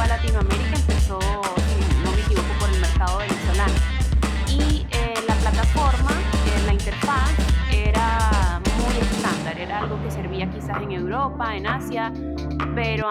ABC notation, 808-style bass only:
X:1
M:4/4
L:1/16
Q:"Swing 16ths" 1/4=129
K:Dm
V:1 name="808-style bass" clef=bass
D,,3 D,,3 D,,3 z A,,, z2 D,,3 | C,,3 C,,3 C,,3 z G,,, z2 C,,3 | C,,3 C,,3 C,,3 z G,,, z2 C,,3 | C,,3 C,,3 C,,3 z G,,, z2 C,,3 |
C,,3 C,,3 C,,3 z G,,,3 G,,, z2 | z16 | z16 |]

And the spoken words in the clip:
a Latinoamérica empezó, si no me equivoco, por el mercado venezolano. Y eh, la plataforma, eh, la interfaz, era muy estándar, era algo que servía quizás en Europa, en Asia, pero